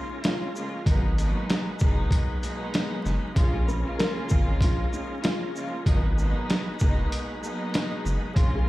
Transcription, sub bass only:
0.86 1.34 G#1 loud
1.81 2.05 F#1 loud
3.05 3.19 F#1 medium
3.36 3.84 A#1 loud
4.31 4.55 G#1 loud
4.61 4.85 A#1 loud
5.86 6.34 G#1 loud
6.82 7.05 F#1 loud
8.05 8.19 F#1 medium
8.36 8.69 A#1 loud

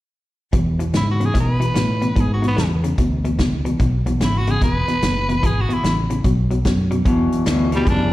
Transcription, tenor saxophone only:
0.97 1.09 E4 medium
1.11 1.27 F#4 medium
1.25 1.37 G#4 medium
1.40 2.22 B4 medium
2.20 2.32 G#4 medium
2.33 2.45 F#4 medium
2.48 2.68 B3 medium
4.24 4.39 E4 medium
4.38 4.52 F#4 medium
4.50 4.62 G#4 medium
4.63 5.47 B4 loud
5.46 5.62 G#4 medium
5.60 5.75 F#4 medium
5.74 5.94 E4 medium
7.75 7.88 G3 medium
7.90 8.12 D4 medium

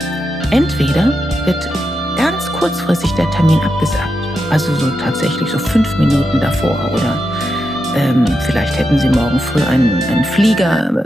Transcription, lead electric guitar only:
0.00 0.44 G5 medium
0.40 1.26 F5 medium
1.30 1.71 F5 medium
1.71 2.67 D5 medium
3.04 3.94 B4 medium
3.90 4.32 G5 medium
4.35 5.65 F5 medium
5.65 7.00 E5 medium
6.94 7.89 D5 medium
8.26 9.16 G5 medium
9.13 9.59 F5 medium
9.57 10.79 A5 medium

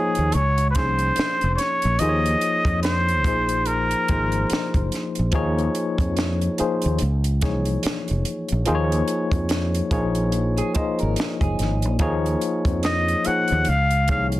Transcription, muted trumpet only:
0.00 0.35 G#4 medium
0.33 0.69 C#5 medium
0.71 0.76 B4 medium
0.75 1.54 C5 medium
1.54 1.59 C5 medium
1.54 2.01 C#5 medium
1.99 2.82 D#5 medium
2.83 3.68 C5 medium
3.66 4.91 A#4 medium
12.85 13.28 D#5 medium
13.27 13.70 F#5 medium
13.69 14.09 F5 medium
14.11 14.27 F5 medium

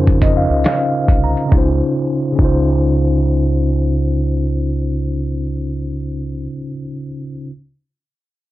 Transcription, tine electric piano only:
0.00 1.46 C#3 medium
0.00 1.49 C#4 medium
0.00 1.52 D#4 medium
0.00 1.54 F4 medium
0.00 1.54 A#4 medium
0.00 1.53 C5 medium
0.23 0.36 D#5 medium
0.37 0.63 F5 medium
0.66 1.20 F5 medium
1.24 1.50 A#5 medium
1.46 1.77 C#3 medium
1.46 1.79 C#4 medium
1.52 1.80 D#4 medium
1.52 1.82 F4 medium
1.58 1.84 C5 medium
2.32 6.42 C#3 medium
2.32 6.44 C#4 medium
2.39 6.46 D#4 medium
2.39 6.47 F4 medium
2.45 6.49 C5 medium

